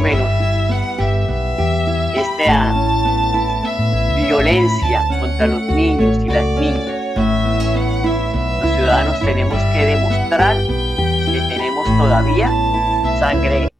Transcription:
Already playing: A2 B3 C#4 E4 C#5
0.10 G1 G3 E5
0.40 E4
0.69 B3 F#5
0.98 G1 G4 E5
1.28 B1 B3 E5
1.58 E2 G4
1.87 E4
2.16 G4 B5
2.45 A1 A2 A5
2.75 C#4
3.05 B3
3.34 E4
3.63 B3 E5
3.79 A2
3.92 A1 E4
4.08 C#2
4.22 C#4
4.38 A1
4.50 A2 E4 B5
4.82 D2 A5
5.10 C#4 F#5
5.39 A3
5.68 D2 F#4
5.98 A1 A3 C#5
6.28 C#2 F#4 D5
6.57 C#4
6.87 F#4 C#5
7.16 A1 A2 E5
7.45 B3
7.60 C#4
7.74 B3 F#5
8.04 E4 E5
8.34 B1 B3 E5
8.63 C#2 E4
8.92 C#4
9.21 F#1 E4 C#5
9.50 G1 G3 E5
9.81 E4
10.10 B3 F#5
10.39 G1 G4 G5
10.69 B1 B3 G5
10.98 E2 G4
11.27 E4
11.56 G4 B5
11.85 A1 A2
12.15 C#4
12.44 B3 A5
12.74 E4
13.03 B1 B3 E5
13.33 C#2 E4
13.62 C#4

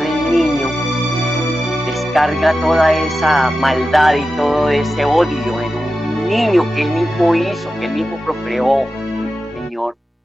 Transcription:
Already playing: D5 F#5
0.00 B1 D4 F#4 D6
0.26 B3 D4 B4 D5
0.53 D4 F#4 D5 F#5
0.79 B3 D4 B4 D5
1.08 D4 E4 F#4 D5 F#5
1.36 B3 D4 B4 D5
1.62 D4 F#4 D5 F#5
1.92 B3 D4 B4 D5
2.20 E2 G3 G4 E5 C#6
2.46 B3 E4 B4 G5
2.74 G3 G4 E5
3.04 B3 E4 B4 G5
3.34 G3 G4 E5
3.62 B3 E4 B4 G5
3.93 G3 G4 E5 B5
3.97 G4
4.22 B4 G5
4.27 B3 E4
4.54 A1 F#4 D5 B5
4.58 A3
4.84 A4 F#5
4.90 D4 A4
5.16 F#4 D5
5.21 A3 F#4
5.49 A4 F#5
5.53 D4 A4
5.80 F#4 D5 A5
5.85 A3 F#4
6.14 D4 A4 F#5
6.41 F#4 D5
6.48 A3 F#4
6.71 A4 F#5
6.79 D4 A4
7.04 C#5 E5
7.09 A3 E4
7.35 A4 C#5
7.40 C#4
7.67 A3 E4 C#5 E5
7.98 C#4 A4 C#5
8.29 A3 E4 C#5 E5
8.57 A4 C#5
8.62 C#4
8.88 C#5 E5
8.93 A3 E4
9.18 A4 C#5
9.23 C#4
9.52 D2 D3 F#4 D5

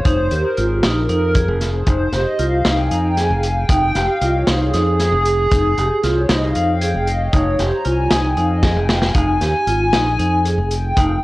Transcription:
0.05 F1 D#4, kick, closed hi-hat
0.31 D#2 G4, closed hi-hat
0.57 G#1 F4, closed hi-hat
0.83 A#1 D#4, snare, closed hi-hat
1.09 F2 D#4, closed hi-hat
1.34 G#4, kick, closed hi-hat
1.48 F1
1.61 snare, closed hi-hat
1.87 F1 D#4, kick, closed hi-hat
2.12 F1 G4, snare, closed hi-hat
2.39 C2 F4, closed hi-hat
2.65 C2 D#4, snare, closed hi-hat
2.91 F2 D#4, closed hi-hat
3.17 G#4, snare, closed hi-hat
3.30 F1
3.43 closed hi-hat
3.69 F1 D#4, kick, closed hi-hat
3.95 F1 G4, snare, closed hi-hat
4.21 C2 F4, closed hi-hat
4.47 C2 D#4, snare, closed hi-hat
4.59 G#4
4.73 F2 D#4, snare, closed hi-hat
5.00 G#4, snare, closed hi-hat
5.12 F1
5.25 closed hi-hat
5.51 F1 D#4, kick, closed hi-hat
5.77 F1 G4, closed hi-hat
6.03 C2 F4, snare, closed hi-hat
6.29 C2 D#4, snare, closed hi-hat
6.55 F2 D#4, closed hi-hat
6.81 G#4, closed hi-hat
6.94 F1
7.07 closed hi-hat
7.33 F1 D#4, kick, closed hi-hat
7.59 F1 G4, snare, closed hi-hat
7.85 C2 F4, closed hi-hat
8.11 C2 D#4, snare, closed hi-hat
8.37 F2 D#4, closed hi-hat
8.63 G#4, kick, snare
8.76 F1
8.89 snare
9.02 G#5, snare
9.14 F1 D#4, kick, closed hi-hat
9.41 D#2 G4, snare, closed hi-hat
9.67 G#1 F4, closed hi-hat
9.93 A#1 D#4, snare, closed hi-hat
10.19 F2 D#4, closed hi-hat
10.45 G#4, closed hi-hat
10.58 F1
10.71 closed hi-hat
10.97 F1 D#4, kick, closed hi-hat

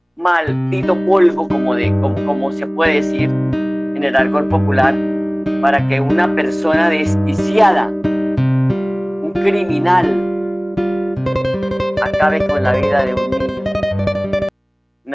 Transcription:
0.47 C3
0.83 G3 D#4
1.50 G3 D#4
1.83 G2
2.17 G3 D#4
2.85 G3 D#4
3.19 C3
3.53 G3 D#4
4.18 G3 D#4
4.50 G2
4.83 G3 D#4
5.46 G3 D#4
5.78 C3
6.10 G3 D#4
6.73 G3 D#4
7.06 G2
7.38 G3 D#4
8.04 G3 D#4
8.38 C3
8.70 G3 F4
9.35 G3 F4
9.69 C3
10.03 G3 F4
10.77 G3 F4
11.17 C3
11.26 C5
11.36 C5
11.45 C5
11.54 G3
11.63 C5
11.71 C5
11.80 C5
11.97 D5
12.06 D5
12.14 D5
12.22 G3
12.30 D5
12.40 D5
12.49 D5
12.57 G2
12.65 C5
12.74 C5
12.83 C5
12.92 G3
12.99 C5
13.07 C5
13.17 C5
13.32 C5
13.40 C5
13.49 C5
13.57 G3
13.66 D#5
13.75 D#5
13.83 D#5
13.91 G2
13.99 D5
14.07 D5
14.15 D5
14.24 G3
14.33 D5
14.42 D5

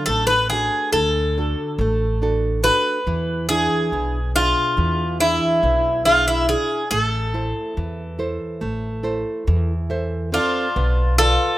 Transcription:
Already playing: F#3 D4 A4
0.06 A1 A3 A4
0.27 B4
0.50 D4 F#4 G#4
0.93 D2 D3 A4
1.38 D4 F#4 A4
1.78 A1 A3
2.22 D4 F#4 A4
2.64 D4 F#4 A4 B4
3.07 E2 E3
3.49 D4 E4 G#4
3.92 B1 B2
4.35 D4 F4 G#4 E5
4.77 E2 E3
5.20 D4 E4 G#4
5.63 B1 B2
6.05 D4 E4 F4 G#4
6.28 E4
6.49 D4 E4 G#4
6.91 A1 A3 A4
7.34 E4 A4 C5
7.77 E2 E3
8.19 E4 A4 C5
8.61 A1 A3
9.03 E4 A4 C5
9.47 E2 E3
9.90 A4 C5 E5
10.32 C4 D4 F4 A4 C5
10.76 B1 B3
11.18 F4 A4 B4 D5

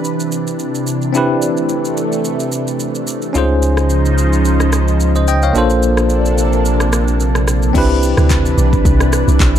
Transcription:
Already playing: C3 E3 C4 D4 E4 G4 B4
0.04 shaker
0.20 shaker
0.32 shaker
0.47 shaker
0.59 shaker
0.75 shaker
0.87 shaker
1.02 shaker
1.13 A3 C4 D4 E4 G4, shaker
1.17 B4
1.42 shaker
1.57 shaker
1.69 shaker
1.85 shaker
1.97 shaker
2.12 shaker
2.25 shaker
2.40 shaker
2.52 shaker
2.67 shaker
2.80 shaker
2.95 shaker
3.07 shaker
3.22 shaker
3.33 C#2 C#3 F3 C#4 D#4 F4 G#4 C5, shaker
3.38 C5
3.62 shaker
3.77 cross-stick, shaker
3.90 shaker
4.05 shaker
4.18 shaker
4.33 shaker
4.45 shaker
4.60 cross-stick, shaker
4.72 cross-stick, shaker
4.88 shaker
5.00 shaker
5.15 C5 D#5, shaker
5.28 D#5 G5, shaker
5.42 C#5 F5, shaker
5.53 A#1 C3 A#3 D4 F4 A4, shaker
5.58 C5
5.70 shaker
5.83 shaker
5.97 cross-stick, shaker
6.10 shaker
6.25 shaker
6.38 shaker
6.53 shaker
6.65 shaker
6.80 cross-stick, shaker
6.93 cross-stick, shaker
7.08 shaker
7.20 shaker
7.35 cross-stick, shaker
7.48 cross-stick, shaker
7.62 shaker
7.73 C2 C3 E3 C4 D4 E4 G4 B4, kick, crash, shaker
7.78 B4
8.03 shaker
8.17 D2, cross-stick, shaker
8.30 kick, clap, shaker
8.46 shaker
8.58 B1, shaker
8.73 kick, shaker
8.85 C2, kick, shaker
9.00 cross-stick, shaker
9.13 cross-stick, shaker
9.28 C2, shaker
9.40 B1, kick, clap, shaker

